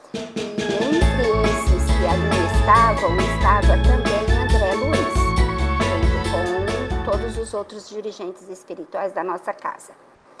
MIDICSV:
0, 0, Header, 1, 7, 480
1, 0, Start_track
1, 0, Key_signature, 3, "major"
1, 0, Tempo, 436681
1, 1115, Time_signature, 4, 2, 24, 8
1, 9619, End_track
2, 0, Start_track
2, 0, Title_t, "Tonewheel organ"
2, 0, Program_c, 0, 16
2, 663, Note_on_c, 0, 68, 72
2, 873, Note_off_c, 0, 68, 0
2, 893, Note_on_c, 0, 69, 80
2, 1361, Note_on_c, 0, 73, 97
2, 1378, Note_off_c, 0, 69, 0
2, 1803, Note_off_c, 0, 73, 0
2, 2084, Note_on_c, 0, 71, 78
2, 2323, Note_on_c, 0, 69, 72
2, 2325, Note_off_c, 0, 71, 0
2, 3042, Note_on_c, 0, 73, 99
2, 3058, Note_off_c, 0, 69, 0
2, 3274, Note_on_c, 0, 71, 108
2, 3284, Note_off_c, 0, 73, 0
2, 3764, Note_on_c, 0, 69, 79
2, 3766, Note_off_c, 0, 71, 0
2, 3999, Note_on_c, 0, 68, 77
2, 4004, Note_off_c, 0, 69, 0
2, 4464, Note_off_c, 0, 68, 0
2, 4477, Note_on_c, 0, 68, 89
2, 4584, Note_off_c, 0, 68, 0
2, 4721, Note_on_c, 0, 69, 95
2, 5208, Note_on_c, 0, 73, 112
2, 5210, Note_off_c, 0, 69, 0
2, 5921, Note_on_c, 0, 71, 84
2, 5941, Note_off_c, 0, 73, 0
2, 6031, Note_on_c, 0, 73, 93
2, 6039, Note_off_c, 0, 71, 0
2, 6397, Note_on_c, 0, 71, 88
2, 6402, Note_off_c, 0, 73, 0
2, 6889, Note_off_c, 0, 71, 0
2, 6902, Note_on_c, 0, 69, 80
2, 8286, Note_off_c, 0, 69, 0
2, 9619, End_track
3, 0, Start_track
3, 0, Title_t, "Clean electric guitar"
3, 0, Program_c, 1, 27
3, 1584, Note_on_c, 1, 64, 73
3, 1593, Note_on_c, 1, 68, 86
3, 1607, Note_on_c, 1, 73, 87
3, 1737, Note_off_c, 1, 64, 0
3, 1741, Note_off_c, 1, 68, 0
3, 1748, Note_off_c, 1, 73, 0
3, 2542, Note_on_c, 1, 64, 78
3, 2555, Note_on_c, 1, 68, 80
3, 2563, Note_on_c, 1, 73, 74
3, 2695, Note_off_c, 1, 64, 0
3, 2702, Note_off_c, 1, 68, 0
3, 2705, Note_off_c, 1, 73, 0
3, 3499, Note_on_c, 1, 64, 69
3, 3508, Note_on_c, 1, 68, 77
3, 3520, Note_on_c, 1, 73, 84
3, 3653, Note_off_c, 1, 64, 0
3, 3658, Note_off_c, 1, 68, 0
3, 3663, Note_off_c, 1, 73, 0
3, 4452, Note_on_c, 1, 64, 71
3, 4467, Note_on_c, 1, 68, 75
3, 4476, Note_on_c, 1, 73, 78
3, 4609, Note_off_c, 1, 64, 0
3, 4617, Note_off_c, 1, 68, 0
3, 4621, Note_off_c, 1, 73, 0
3, 5416, Note_on_c, 1, 64, 75
3, 5428, Note_on_c, 1, 69, 78
3, 5437, Note_on_c, 1, 73, 86
3, 5572, Note_off_c, 1, 64, 0
3, 5577, Note_off_c, 1, 69, 0
3, 5582, Note_off_c, 1, 73, 0
3, 6376, Note_on_c, 1, 64, 77
3, 6389, Note_on_c, 1, 69, 82
3, 6399, Note_on_c, 1, 73, 98
3, 6532, Note_off_c, 1, 64, 0
3, 6538, Note_off_c, 1, 69, 0
3, 6544, Note_off_c, 1, 73, 0
3, 7340, Note_on_c, 1, 64, 72
3, 7356, Note_on_c, 1, 69, 88
3, 7365, Note_on_c, 1, 73, 81
3, 7495, Note_off_c, 1, 64, 0
3, 7503, Note_off_c, 1, 69, 0
3, 7507, Note_off_c, 1, 73, 0
3, 8307, Note_on_c, 1, 64, 74
3, 8319, Note_on_c, 1, 69, 80
3, 8328, Note_on_c, 1, 73, 91
3, 8460, Note_off_c, 1, 64, 0
3, 8465, Note_off_c, 1, 69, 0
3, 8470, Note_off_c, 1, 73, 0
3, 9619, End_track
4, 0, Start_track
4, 0, Title_t, "Horn section"
4, 0, Program_c, 2, 61
4, 1103, Note_on_c, 2, 64, 76
4, 1107, Note_on_c, 2, 68, 82
4, 1108, Note_on_c, 2, 61, 77
4, 4420, Note_off_c, 2, 64, 0
4, 4423, Note_off_c, 2, 61, 0
4, 4423, Note_off_c, 2, 68, 0
4, 5652, Note_on_c, 2, 66, 78
4, 5657, Note_on_c, 2, 73, 93
4, 5659, Note_on_c, 2, 69, 81
4, 8261, Note_off_c, 2, 66, 0
4, 8264, Note_off_c, 2, 73, 0
4, 8265, Note_off_c, 2, 69, 0
4, 9619, End_track
5, 0, Start_track
5, 0, Title_t, "Upright piano"
5, 0, Program_c, 3, 0
5, 1110, Note_on_c, 3, 57, 99
5, 1110, Note_on_c, 3, 61, 92
5, 1114, Note_on_c, 3, 68, 112
5, 1281, Note_off_c, 3, 57, 0
5, 1281, Note_off_c, 3, 61, 0
5, 1283, Note_off_c, 3, 68, 0
5, 1353, Note_on_c, 3, 57, 68
5, 1355, Note_on_c, 3, 61, 63
5, 1359, Note_on_c, 3, 69, 69
5, 1522, Note_off_c, 3, 57, 0
5, 1523, Note_off_c, 3, 61, 0
5, 1525, Note_off_c, 3, 69, 0
5, 1598, Note_on_c, 3, 57, 58
5, 1600, Note_on_c, 3, 61, 60
5, 1602, Note_on_c, 3, 68, 68
5, 1764, Note_off_c, 3, 57, 0
5, 1765, Note_off_c, 3, 61, 0
5, 1766, Note_off_c, 3, 68, 0
5, 1837, Note_on_c, 3, 57, 70
5, 1840, Note_on_c, 3, 61, 60
5, 1840, Note_on_c, 3, 68, 71
5, 2004, Note_off_c, 3, 57, 0
5, 2005, Note_off_c, 3, 61, 0
5, 2005, Note_off_c, 3, 68, 0
5, 2076, Note_on_c, 3, 68, 97
5, 2077, Note_on_c, 3, 57, 90
5, 2078, Note_on_c, 3, 61, 76
5, 2243, Note_off_c, 3, 57, 0
5, 2243, Note_off_c, 3, 68, 0
5, 2244, Note_off_c, 3, 61, 0
5, 2308, Note_on_c, 3, 57, 67
5, 2311, Note_on_c, 3, 61, 61
5, 2317, Note_on_c, 3, 68, 77
5, 2479, Note_off_c, 3, 57, 0
5, 2480, Note_off_c, 3, 61, 0
5, 2483, Note_off_c, 3, 68, 0
5, 2545, Note_on_c, 3, 57, 68
5, 2548, Note_on_c, 3, 61, 62
5, 2548, Note_on_c, 3, 68, 74
5, 2717, Note_off_c, 3, 57, 0
5, 2718, Note_off_c, 3, 68, 0
5, 2719, Note_off_c, 3, 61, 0
5, 2787, Note_on_c, 3, 61, 60
5, 2788, Note_on_c, 3, 57, 57
5, 2795, Note_on_c, 3, 68, 69
5, 2958, Note_off_c, 3, 57, 0
5, 2958, Note_off_c, 3, 61, 0
5, 2962, Note_off_c, 3, 68, 0
5, 3027, Note_on_c, 3, 57, 84
5, 3029, Note_on_c, 3, 61, 80
5, 3031, Note_on_c, 3, 68, 96
5, 3198, Note_off_c, 3, 57, 0
5, 3199, Note_off_c, 3, 61, 0
5, 3200, Note_off_c, 3, 68, 0
5, 3260, Note_on_c, 3, 57, 63
5, 3260, Note_on_c, 3, 61, 66
5, 3262, Note_on_c, 3, 68, 82
5, 3434, Note_off_c, 3, 57, 0
5, 3434, Note_off_c, 3, 61, 0
5, 3435, Note_off_c, 3, 68, 0
5, 3499, Note_on_c, 3, 57, 60
5, 3499, Note_on_c, 3, 61, 61
5, 3501, Note_on_c, 3, 68, 71
5, 3673, Note_off_c, 3, 57, 0
5, 3674, Note_off_c, 3, 61, 0
5, 3674, Note_off_c, 3, 68, 0
5, 3737, Note_on_c, 3, 57, 62
5, 3742, Note_on_c, 3, 61, 61
5, 3744, Note_on_c, 3, 68, 74
5, 3912, Note_off_c, 3, 57, 0
5, 3915, Note_off_c, 3, 61, 0
5, 3916, Note_off_c, 3, 68, 0
5, 3979, Note_on_c, 3, 57, 86
5, 3983, Note_on_c, 3, 64, 98
5, 3985, Note_on_c, 3, 61, 76
5, 4153, Note_off_c, 3, 57, 0
5, 4156, Note_off_c, 3, 61, 0
5, 4156, Note_off_c, 3, 64, 0
5, 4219, Note_on_c, 3, 57, 65
5, 4222, Note_on_c, 3, 61, 62
5, 4226, Note_on_c, 3, 69, 76
5, 4393, Note_off_c, 3, 57, 0
5, 4395, Note_off_c, 3, 61, 0
5, 4397, Note_off_c, 3, 69, 0
5, 4458, Note_on_c, 3, 57, 73
5, 4463, Note_on_c, 3, 61, 60
5, 4464, Note_on_c, 3, 68, 75
5, 4633, Note_off_c, 3, 57, 0
5, 4635, Note_off_c, 3, 61, 0
5, 4636, Note_off_c, 3, 68, 0
5, 4705, Note_on_c, 3, 57, 66
5, 4705, Note_on_c, 3, 64, 56
5, 4709, Note_on_c, 3, 66, 70
5, 5092, Note_off_c, 3, 57, 0
5, 5092, Note_off_c, 3, 64, 0
5, 5094, Note_off_c, 3, 66, 0
5, 5182, Note_on_c, 3, 57, 66
5, 5183, Note_on_c, 3, 69, 79
5, 5184, Note_on_c, 3, 64, 66
5, 5355, Note_off_c, 3, 57, 0
5, 5355, Note_off_c, 3, 69, 0
5, 5356, Note_off_c, 3, 64, 0
5, 5418, Note_on_c, 3, 57, 68
5, 5421, Note_on_c, 3, 64, 60
5, 5425, Note_on_c, 3, 66, 73
5, 5593, Note_off_c, 3, 57, 0
5, 5595, Note_off_c, 3, 64, 0
5, 5597, Note_off_c, 3, 66, 0
5, 5661, Note_on_c, 3, 57, 68
5, 5666, Note_on_c, 3, 64, 63
5, 5667, Note_on_c, 3, 66, 76
5, 5835, Note_off_c, 3, 57, 0
5, 5837, Note_off_c, 3, 64, 0
5, 5837, Note_off_c, 3, 66, 0
5, 5905, Note_on_c, 3, 57, 84
5, 5907, Note_on_c, 3, 64, 75
5, 5910, Note_on_c, 3, 66, 103
5, 6077, Note_off_c, 3, 57, 0
5, 6078, Note_off_c, 3, 64, 0
5, 6079, Note_off_c, 3, 66, 0
5, 6147, Note_on_c, 3, 57, 67
5, 6150, Note_on_c, 3, 64, 67
5, 6150, Note_on_c, 3, 66, 76
5, 6318, Note_off_c, 3, 57, 0
5, 6319, Note_off_c, 3, 64, 0
5, 6319, Note_off_c, 3, 66, 0
5, 6388, Note_on_c, 3, 57, 67
5, 6389, Note_on_c, 3, 64, 59
5, 6393, Note_on_c, 3, 68, 72
5, 6559, Note_off_c, 3, 57, 0
5, 6559, Note_off_c, 3, 64, 0
5, 6561, Note_off_c, 3, 68, 0
5, 6624, Note_on_c, 3, 57, 62
5, 6625, Note_on_c, 3, 64, 57
5, 6631, Note_on_c, 3, 66, 67
5, 6797, Note_off_c, 3, 57, 0
5, 6797, Note_off_c, 3, 64, 0
5, 6800, Note_off_c, 3, 66, 0
5, 6868, Note_on_c, 3, 57, 79
5, 6872, Note_on_c, 3, 64, 83
5, 6874, Note_on_c, 3, 69, 100
5, 7039, Note_off_c, 3, 57, 0
5, 7041, Note_off_c, 3, 64, 0
5, 7042, Note_off_c, 3, 69, 0
5, 7111, Note_on_c, 3, 57, 64
5, 7111, Note_on_c, 3, 64, 58
5, 7117, Note_on_c, 3, 66, 75
5, 7280, Note_off_c, 3, 64, 0
5, 7281, Note_off_c, 3, 57, 0
5, 7283, Note_off_c, 3, 66, 0
5, 7350, Note_on_c, 3, 57, 61
5, 7352, Note_on_c, 3, 64, 57
5, 7355, Note_on_c, 3, 66, 71
5, 7521, Note_off_c, 3, 57, 0
5, 7521, Note_off_c, 3, 64, 0
5, 7523, Note_off_c, 3, 66, 0
5, 7596, Note_on_c, 3, 57, 80
5, 7598, Note_on_c, 3, 78, 69
5, 7600, Note_on_c, 3, 64, 81
5, 7600, Note_on_c, 3, 66, 92
5, 7764, Note_off_c, 3, 57, 0
5, 7766, Note_off_c, 3, 64, 0
5, 7766, Note_off_c, 3, 66, 0
5, 7820, Note_off_c, 3, 78, 0
5, 7831, Note_on_c, 3, 57, 109
5, 7834, Note_on_c, 3, 64, 91
5, 7834, Note_on_c, 3, 76, 69
5, 7836, Note_on_c, 3, 66, 117
5, 8002, Note_off_c, 3, 57, 0
5, 8003, Note_off_c, 3, 64, 0
5, 8004, Note_off_c, 3, 66, 0
5, 8058, Note_off_c, 3, 76, 0
5, 8074, Note_on_c, 3, 57, 79
5, 8077, Note_on_c, 3, 64, 75
5, 8077, Note_on_c, 3, 80, 63
5, 8080, Note_on_c, 3, 69, 82
5, 8243, Note_off_c, 3, 57, 0
5, 8245, Note_off_c, 3, 64, 0
5, 8246, Note_off_c, 3, 69, 0
5, 8300, Note_off_c, 3, 80, 0
5, 8316, Note_on_c, 3, 57, 81
5, 8318, Note_on_c, 3, 64, 76
5, 8318, Note_on_c, 3, 66, 85
5, 8318, Note_on_c, 3, 81, 68
5, 8484, Note_off_c, 3, 57, 0
5, 8485, Note_off_c, 3, 64, 0
5, 8486, Note_off_c, 3, 66, 0
5, 8540, Note_off_c, 3, 81, 0
5, 8560, Note_on_c, 3, 57, 73
5, 8560, Note_on_c, 3, 83, 54
5, 8562, Note_on_c, 3, 64, 72
5, 8566, Note_on_c, 3, 66, 80
5, 8727, Note_off_c, 3, 57, 0
5, 8728, Note_off_c, 3, 64, 0
5, 8730, Note_off_c, 3, 66, 0
5, 8782, Note_off_c, 3, 83, 0
5, 9619, End_track
6, 0, Start_track
6, 0, Title_t, "Fingered electric bass"
6, 0, Program_c, 4, 33
6, 1119, Note_on_c, 4, 33, 96
6, 1308, Note_off_c, 4, 33, 0
6, 1466, Note_on_c, 4, 33, 89
6, 1660, Note_off_c, 4, 33, 0
6, 1835, Note_on_c, 4, 37, 85
6, 1930, Note_off_c, 4, 37, 0
6, 1948, Note_on_c, 4, 37, 77
6, 2236, Note_off_c, 4, 37, 0
6, 2307, Note_on_c, 4, 40, 82
6, 2500, Note_off_c, 4, 40, 0
6, 2547, Note_on_c, 4, 30, 89
6, 2787, Note_off_c, 4, 30, 0
6, 2787, Note_on_c, 4, 32, 72
6, 2980, Note_off_c, 4, 32, 0
6, 3020, Note_on_c, 4, 33, 92
6, 3216, Note_off_c, 4, 33, 0
6, 3384, Note_on_c, 4, 33, 89
6, 3482, Note_off_c, 4, 33, 0
6, 3503, Note_on_c, 4, 33, 83
6, 3697, Note_off_c, 4, 33, 0
6, 3750, Note_on_c, 4, 32, 84
6, 3941, Note_off_c, 4, 32, 0
6, 3993, Note_on_c, 4, 35, 81
6, 4345, Note_off_c, 4, 35, 0
6, 4345, Note_on_c, 4, 33, 80
6, 4634, Note_off_c, 4, 33, 0
6, 4700, Note_on_c, 4, 30, 81
6, 5086, Note_off_c, 4, 30, 0
6, 5311, Note_on_c, 4, 30, 80
6, 5502, Note_off_c, 4, 30, 0
6, 5665, Note_on_c, 4, 30, 90
6, 5763, Note_off_c, 4, 30, 0
6, 5780, Note_on_c, 4, 33, 78
6, 5880, Note_off_c, 4, 33, 0
6, 5911, Note_on_c, 4, 33, 91
6, 6102, Note_off_c, 4, 33, 0
6, 6141, Note_on_c, 4, 37, 85
6, 6336, Note_off_c, 4, 37, 0
6, 6387, Note_on_c, 4, 30, 80
6, 6580, Note_off_c, 4, 30, 0
6, 6624, Note_on_c, 4, 28, 85
6, 6819, Note_off_c, 4, 28, 0
6, 6871, Note_on_c, 4, 30, 89
6, 7063, Note_off_c, 4, 30, 0
6, 7234, Note_on_c, 4, 30, 89
6, 7329, Note_off_c, 4, 30, 0
6, 7356, Note_on_c, 4, 30, 82
6, 7546, Note_off_c, 4, 30, 0
6, 7589, Note_on_c, 4, 28, 87
6, 7782, Note_off_c, 4, 28, 0
6, 7840, Note_on_c, 4, 32, 82
6, 8125, Note_off_c, 4, 32, 0
6, 8199, Note_on_c, 4, 30, 85
6, 8293, Note_off_c, 4, 30, 0
6, 8325, Note_on_c, 4, 28, 83
6, 8417, Note_off_c, 4, 28, 0
6, 8559, Note_on_c, 4, 30, 73
6, 8654, Note_off_c, 4, 30, 0
6, 8681, Note_on_c, 4, 28, 80
6, 8775, Note_off_c, 4, 28, 0
6, 9619, End_track
7, 0, Start_track
7, 0, Title_t, "Drums"
7, 153, Note_on_c, 9, 38, 53
7, 263, Note_off_c, 9, 38, 0
7, 398, Note_on_c, 9, 38, 62
7, 508, Note_off_c, 9, 38, 0
7, 635, Note_on_c, 9, 38, 74
7, 745, Note_off_c, 9, 38, 0
7, 759, Note_on_c, 9, 38, 76
7, 869, Note_off_c, 9, 38, 0
7, 880, Note_on_c, 9, 38, 83
7, 990, Note_off_c, 9, 38, 0
7, 1008, Note_on_c, 9, 38, 78
7, 1110, Note_on_c, 9, 54, 84
7, 1117, Note_off_c, 9, 38, 0
7, 1118, Note_on_c, 9, 36, 100
7, 1127, Note_on_c, 9, 42, 80
7, 1220, Note_off_c, 9, 54, 0
7, 1228, Note_off_c, 9, 36, 0
7, 1236, Note_off_c, 9, 42, 0
7, 1343, Note_on_c, 9, 54, 41
7, 1359, Note_on_c, 9, 42, 66
7, 1453, Note_off_c, 9, 54, 0
7, 1469, Note_off_c, 9, 42, 0
7, 1580, Note_on_c, 9, 54, 81
7, 1602, Note_on_c, 9, 38, 95
7, 1605, Note_on_c, 9, 42, 77
7, 1690, Note_off_c, 9, 54, 0
7, 1712, Note_off_c, 9, 38, 0
7, 1715, Note_off_c, 9, 42, 0
7, 1826, Note_on_c, 9, 54, 51
7, 1831, Note_on_c, 9, 42, 67
7, 1834, Note_on_c, 9, 36, 74
7, 1936, Note_off_c, 9, 54, 0
7, 1941, Note_off_c, 9, 42, 0
7, 1943, Note_off_c, 9, 36, 0
7, 2058, Note_on_c, 9, 54, 88
7, 2072, Note_on_c, 9, 42, 79
7, 2079, Note_on_c, 9, 36, 79
7, 2168, Note_off_c, 9, 54, 0
7, 2182, Note_off_c, 9, 42, 0
7, 2189, Note_off_c, 9, 36, 0
7, 2200, Note_on_c, 9, 38, 32
7, 2290, Note_on_c, 9, 54, 59
7, 2308, Note_on_c, 9, 42, 72
7, 2310, Note_off_c, 9, 38, 0
7, 2400, Note_off_c, 9, 54, 0
7, 2418, Note_off_c, 9, 42, 0
7, 2545, Note_on_c, 9, 54, 99
7, 2554, Note_on_c, 9, 38, 94
7, 2555, Note_on_c, 9, 42, 71
7, 2655, Note_off_c, 9, 54, 0
7, 2664, Note_off_c, 9, 38, 0
7, 2665, Note_off_c, 9, 42, 0
7, 2676, Note_on_c, 9, 38, 34
7, 2786, Note_off_c, 9, 38, 0
7, 2787, Note_on_c, 9, 54, 53
7, 2791, Note_on_c, 9, 36, 79
7, 2793, Note_on_c, 9, 42, 71
7, 2897, Note_off_c, 9, 54, 0
7, 2901, Note_off_c, 9, 36, 0
7, 2903, Note_off_c, 9, 42, 0
7, 3019, Note_on_c, 9, 54, 78
7, 3033, Note_on_c, 9, 42, 83
7, 3129, Note_off_c, 9, 54, 0
7, 3143, Note_off_c, 9, 42, 0
7, 3263, Note_on_c, 9, 42, 67
7, 3266, Note_on_c, 9, 54, 42
7, 3373, Note_off_c, 9, 42, 0
7, 3376, Note_off_c, 9, 54, 0
7, 3503, Note_on_c, 9, 54, 80
7, 3513, Note_on_c, 9, 38, 90
7, 3516, Note_on_c, 9, 42, 77
7, 3613, Note_off_c, 9, 54, 0
7, 3623, Note_off_c, 9, 38, 0
7, 3626, Note_off_c, 9, 42, 0
7, 3746, Note_on_c, 9, 36, 80
7, 3746, Note_on_c, 9, 54, 49
7, 3747, Note_on_c, 9, 42, 56
7, 3856, Note_off_c, 9, 36, 0
7, 3856, Note_off_c, 9, 54, 0
7, 3857, Note_off_c, 9, 42, 0
7, 3979, Note_on_c, 9, 54, 90
7, 3989, Note_on_c, 9, 42, 75
7, 3992, Note_on_c, 9, 36, 76
7, 4089, Note_off_c, 9, 54, 0
7, 4099, Note_off_c, 9, 42, 0
7, 4102, Note_off_c, 9, 36, 0
7, 4219, Note_on_c, 9, 54, 59
7, 4222, Note_on_c, 9, 42, 63
7, 4225, Note_on_c, 9, 36, 79
7, 4329, Note_off_c, 9, 54, 0
7, 4332, Note_off_c, 9, 42, 0
7, 4335, Note_off_c, 9, 36, 0
7, 4460, Note_on_c, 9, 38, 86
7, 4461, Note_on_c, 9, 42, 72
7, 4461, Note_on_c, 9, 54, 98
7, 4570, Note_off_c, 9, 38, 0
7, 4571, Note_off_c, 9, 42, 0
7, 4571, Note_off_c, 9, 54, 0
7, 4584, Note_on_c, 9, 38, 33
7, 4694, Note_off_c, 9, 38, 0
7, 4699, Note_on_c, 9, 42, 65
7, 4703, Note_on_c, 9, 36, 75
7, 4710, Note_on_c, 9, 54, 53
7, 4809, Note_off_c, 9, 42, 0
7, 4813, Note_off_c, 9, 36, 0
7, 4820, Note_off_c, 9, 54, 0
7, 4933, Note_on_c, 9, 54, 92
7, 4944, Note_on_c, 9, 42, 77
7, 4946, Note_on_c, 9, 36, 99
7, 5043, Note_off_c, 9, 54, 0
7, 5054, Note_off_c, 9, 42, 0
7, 5056, Note_off_c, 9, 36, 0
7, 5177, Note_on_c, 9, 54, 44
7, 5179, Note_on_c, 9, 42, 62
7, 5287, Note_off_c, 9, 54, 0
7, 5289, Note_off_c, 9, 42, 0
7, 5421, Note_on_c, 9, 54, 85
7, 5428, Note_on_c, 9, 38, 95
7, 5431, Note_on_c, 9, 42, 78
7, 5531, Note_off_c, 9, 54, 0
7, 5538, Note_off_c, 9, 38, 0
7, 5541, Note_off_c, 9, 42, 0
7, 5663, Note_on_c, 9, 54, 50
7, 5666, Note_on_c, 9, 36, 72
7, 5666, Note_on_c, 9, 42, 61
7, 5773, Note_off_c, 9, 54, 0
7, 5776, Note_off_c, 9, 36, 0
7, 5776, Note_off_c, 9, 42, 0
7, 5894, Note_on_c, 9, 54, 85
7, 5898, Note_on_c, 9, 42, 73
7, 5911, Note_on_c, 9, 36, 80
7, 6004, Note_off_c, 9, 54, 0
7, 6008, Note_off_c, 9, 42, 0
7, 6021, Note_off_c, 9, 36, 0
7, 6136, Note_on_c, 9, 42, 74
7, 6139, Note_on_c, 9, 54, 59
7, 6246, Note_off_c, 9, 42, 0
7, 6249, Note_off_c, 9, 54, 0
7, 6383, Note_on_c, 9, 38, 97
7, 6384, Note_on_c, 9, 42, 69
7, 6386, Note_on_c, 9, 54, 97
7, 6493, Note_off_c, 9, 38, 0
7, 6494, Note_off_c, 9, 42, 0
7, 6496, Note_off_c, 9, 54, 0
7, 6621, Note_on_c, 9, 46, 46
7, 6625, Note_on_c, 9, 36, 85
7, 6633, Note_on_c, 9, 54, 53
7, 6731, Note_off_c, 9, 46, 0
7, 6735, Note_off_c, 9, 36, 0
7, 6743, Note_off_c, 9, 54, 0
7, 6861, Note_on_c, 9, 54, 93
7, 6863, Note_on_c, 9, 42, 84
7, 6971, Note_off_c, 9, 54, 0
7, 6973, Note_off_c, 9, 42, 0
7, 7098, Note_on_c, 9, 42, 68
7, 7101, Note_on_c, 9, 54, 43
7, 7207, Note_off_c, 9, 42, 0
7, 7211, Note_off_c, 9, 54, 0
7, 7336, Note_on_c, 9, 54, 85
7, 7351, Note_on_c, 9, 38, 90
7, 7354, Note_on_c, 9, 42, 78
7, 7446, Note_off_c, 9, 54, 0
7, 7461, Note_off_c, 9, 38, 0
7, 7464, Note_off_c, 9, 42, 0
7, 7583, Note_on_c, 9, 42, 61
7, 7588, Note_on_c, 9, 54, 49
7, 7591, Note_on_c, 9, 36, 73
7, 7693, Note_off_c, 9, 42, 0
7, 7698, Note_off_c, 9, 54, 0
7, 7701, Note_off_c, 9, 36, 0
7, 7830, Note_on_c, 9, 42, 70
7, 7830, Note_on_c, 9, 54, 87
7, 7840, Note_on_c, 9, 36, 81
7, 7940, Note_off_c, 9, 42, 0
7, 7940, Note_off_c, 9, 54, 0
7, 7950, Note_off_c, 9, 36, 0
7, 8066, Note_on_c, 9, 54, 57
7, 8068, Note_on_c, 9, 42, 63
7, 8075, Note_on_c, 9, 36, 82
7, 8176, Note_off_c, 9, 54, 0
7, 8178, Note_off_c, 9, 42, 0
7, 8185, Note_off_c, 9, 36, 0
7, 8315, Note_on_c, 9, 54, 101
7, 8321, Note_on_c, 9, 38, 51
7, 8425, Note_off_c, 9, 54, 0
7, 8431, Note_off_c, 9, 38, 0
7, 8559, Note_on_c, 9, 38, 78
7, 8566, Note_on_c, 9, 54, 54
7, 8669, Note_off_c, 9, 38, 0
7, 8676, Note_off_c, 9, 54, 0
7, 8680, Note_on_c, 9, 38, 77
7, 8790, Note_off_c, 9, 38, 0
7, 9619, End_track
0, 0, End_of_file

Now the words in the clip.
E entre esses que ali estavam, estava também André Luiz, junto com todos os outros dirigentes espirituais da nossa casa.